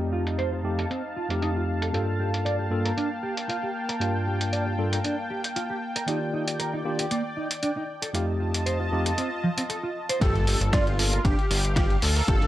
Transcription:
Already playing: tine electric piano F2 A3 C4 D#4 G4, analog synth pad D#4 F5 A5
0.13 clean electric guitar F4
0.27 closed hi-hat
0.38 clean electric guitar C5, closed hi-hat
0.52 clean electric guitar F4
0.64 tine electric piano F2 A3 C4 D#4 G4
0.79 clean electric guitar A4, closed hi-hat
0.90 clean electric guitar C4, closed hi-hat
1.16 clean electric guitar F4
1.29 tine electric piano F2 A3 C4 D#4 G4, closed hi-hat
1.42 clean electric guitar D#4, closed hi-hat
1.56 clean electric guitar F4
1.82 clean electric guitar A4, closed hi-hat
1.92 tine electric piano G2 A#3 D4 F4 A4, analog synth pad A#3 G5, clean electric guitar G4, closed hi-hat
2.20 clean electric guitar G4
2.34 closed hi-hat
2.45 clean electric guitar D5, closed hi-hat
2.59 clean electric guitar G4
2.70 tine electric piano G2 A#3 D4 F4 A4
2.85 clean electric guitar A#4, closed hi-hat
2.97 clean electric guitar D4, closed hi-hat
3.23 clean electric guitar G4
3.37 closed hi-hat
3.49 clean electric guitar F4, closed hi-hat
3.63 clean electric guitar G4
3.89 clean electric guitar A#4, closed hi-hat
4.00 tine electric piano G2 A#3 D4 F4 A5, clean electric guitar G4, closed hi-hat
4.27 clean electric guitar G4
4.41 closed hi-hat
4.53 clean electric guitar D5, closed hi-hat
4.66 clean electric guitar G4
4.78 tine electric piano G2 A#3 D4 F4 A4
4.92 clean electric guitar A#4, closed hi-hat
5.04 clean electric guitar D4, closed hi-hat
5.30 clean electric guitar G4
5.44 closed hi-hat
5.56 clean electric guitar F4, closed hi-hat
5.70 clean electric guitar G4
5.96 clean electric guitar A#4, closed hi-hat
6.06 tine electric piano D#3 A#3 F4 G4 D5, analog synth pad D#3 D5, clean electric guitar D#4, closed hi-hat
6.33 clean electric guitar D#4
6.48 closed hi-hat
6.59 clean electric guitar A#4, closed hi-hat
6.73 clean electric guitar D#4
6.85 tine electric piano D#3 A#3 D4 F4 G4
6.99 clean electric guitar G4, closed hi-hat
7.11 clean electric guitar A#3, closed hi-hat
7.37 clean electric guitar D#4
7.51 closed hi-hat
7.63 clean electric guitar D4, closed hi-hat
7.77 clean electric guitar D#4
7.89 analog synth pad F4 D#5 A5
8.02 clean electric guitar A4, closed hi-hat
8.13 tine electric piano F2 A3 C4 D#4 G4, clean electric guitar F4, closed hi-hat
8.40 clean electric guitar F4
8.54 closed hi-hat
8.66 clean electric guitar C5, closed hi-hat
8.80 clean electric guitar F4
8.91 tine electric piano F2 A3 C4 D#4 G4
9.06 clean electric guitar A4, closed hi-hat
9.18 clean electric guitar C4, closed hi-hat
9.43 clean electric guitar F3
9.58 clean electric guitar C4, closed hi-hat
9.70 clean electric guitar A4, closed hi-hat
9.83 clean electric guitar F4
10.09 clean electric guitar C5, closed hi-hat
10.20 analog synth bass G1, tine electric piano A#3 D4 F4 A4, clean electric guitar G4, analog synth lead A4, analog synth pad F5, kick, closed hi-hat, ride, impact
10.35 closed hi-hat
10.47 clean electric guitar G4, open hi-hat
10.61 analog synth bass G1, closed hi-hat
10.73 analog synth lead F4, clean electric guitar D5, kick, snare, closed hi-hat, ride
10.87 clean electric guitar G4, closed hi-hat
10.98 tine electric piano A#3 D4 F4 A4, open hi-hat
11.13 clean electric guitar A#4, closed hi-hat
11.25 analog synth bass G1, clean electric guitar D4, analog synth lead G4, kick, closed hi-hat, ride
11.39 closed hi-hat
11.51 analog synth bass G1, clean electric guitar G4, analog synth lead G4, open hi-hat
11.65 closed hi-hat
11.76 clean electric guitar F4, kick, snare, closed hi-hat, ride
11.90 clean electric guitar G4, closed hi-hat
12.02 analog synth bass D2, analog synth lead A4, open hi-hat
12.16 clean electric guitar A#4, open hi-hat
12.27 analog synth bass G1, tine electric piano A#3 D4 F4 A5, clean electric guitar G4, kick, closed hi-hat, ride
12.42 snare, closed hi-hat

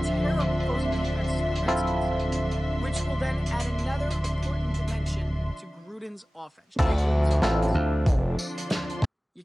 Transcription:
Already playing: analog synth bass D1, analog synth pad D3 F3 C4 E5, string section F3 D4 E5 C6, clav C4 E4 F4 A4
0.40 closed hi-hat
0.60 closed hi-hat
0.92 closed hi-hat
1.04 closed hi-hat
1.24 closed hi-hat
1.56 closed hi-hat
1.68 clav C4 E4 F4 A4, closed hi-hat
1.87 closed hi-hat
2.19 closed hi-hat
2.32 closed hi-hat
2.51 closed hi-hat
2.96 closed hi-hat
3.46 closed hi-hat
3.60 closed hi-hat
3.78 closed hi-hat
4.10 closed hi-hat
4.24 closed hi-hat
4.43 closed hi-hat
4.74 closed hi-hat
4.88 closed hi-hat
5.06 closed hi-hat
6.79 analog synth bass D2, analog synth pad D3 F3 C4 D5, clav C4 E4 F4 A4, string section D4, kick, closed hi-hat, crash
6.98 string section F3, closed hi-hat
7.30 closed hi-hat
7.42 analog synth bass A1, clav C4 E4 F4 A4, snare, closed hi-hat
7.62 closed hi-hat
7.74 slap bass D2
8.06 analog synth bass F1, kick, closed hi-hat
8.39 tambourine
8.48 string section C6
8.58 closed hi-hat
8.70 snare, closed hi-hat
8.89 closed hi-hat
9.02 analog synth bass A1, kick

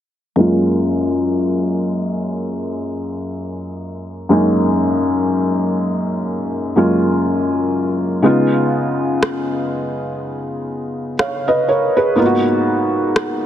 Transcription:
0.36 felt piano F#2 G#3 A#3 C#4 F4
4.29 felt piano F#2 G#3 A#3 C#4 D#4
6.76 felt piano F#2 G#3 A#3 C#4 F4
8.22 felt piano C#3 G#3 B3 D#4 F4
9.23 cross-stick
11.19 felt piano C#5 F5, cross-stick
11.48 felt piano B4 D#5
11.68 felt piano A#4 C#5
11.97 felt piano G#4 B4
12.15 felt piano G#2 A#3 B3 D#4 F4
12.26 felt piano F#4
13.16 cross-stick

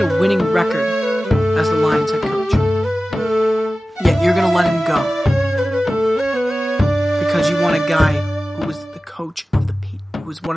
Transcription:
Already playing: alto saxophone C#4, ney C#5
0.08 violin section B4, ney B4
0.31 violin section B4
0.38 alto saxophone A3, violin section A4, ney A4, darbuka tek, frame drum
0.69 violin section C#5, ney C#5, darbuka ka
1.02 ney B4
1.23 alto saxophone G3, ney B4, violin section B4
1.30 alto saxophone A3, violin section A4, ney A4, darbuka dum, frame drum
1.92 alto saxophone A3, darbuka tek, frame drum
2.01 alto saxophone A3
2.08 alto saxophone A3
2.14 alto saxophone A3
2.20 alto saxophone A3, violin section G4, ney G4, darbuka tek, frame drum
2.28 alto saxophone A3
2.36 alto saxophone A3
2.51 alto saxophone A3, violin section A4, darbuka dum, frame drum
2.55 ney A4
2.83 violin section B4, ney B4
3.13 alto saxophone A3, violin section A4, ney A4, darbuka tek, frame drum
3.96 violin section F#5
4.04 alto saxophone E4, violin section E5, ney E5, frame drum, darbuka dum
4.12 alto saxophone D4
4.18 alto saxophone E4
4.66 darbuka tek, frame drum
4.96 violin section D5, ney D5, darbuka tek, frame drum
5.25 alto saxophone C#4, violin section C#5, ney C#5, frame drum, darbuka dum
5.34 alto saxophone C#4
5.42 alto saxophone C#4
5.51 alto saxophone C#4
5.57 alto saxophone C#4, violin section B4, ney B4
5.65 alto saxophone C#4, ney C#5
5.71 alto saxophone C#4, violin section B4, ney B4
5.87 alto saxophone A3, violin section A4, ney A4, darbuka tek, frame drum
6.17 alto saxophone C#4, violin section C#5, ney C#5, darbuka ka
6.33 alto saxophone B3, ney B4
6.48 violin section C#5, ney C#5
6.79 alto saxophone D4, violin section D5, ney D5, darbuka dum, frame drum
7.39 darbuka tek, frame drum
7.55 darbuka ka
7.69 darbuka tek, frame drum
8.00 frame drum, darbuka dum
8.32 darbuka ka
8.62 darbuka tek, frame drum
8.93 darbuka ka
9.53 frame drum, darbuka dum
9.84 darbuka ka
10.14 darbuka tek, frame drum

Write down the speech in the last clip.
a winning record as the Lions head coach. Yet you're going to let him go because you want a guy who was the coach of the who was one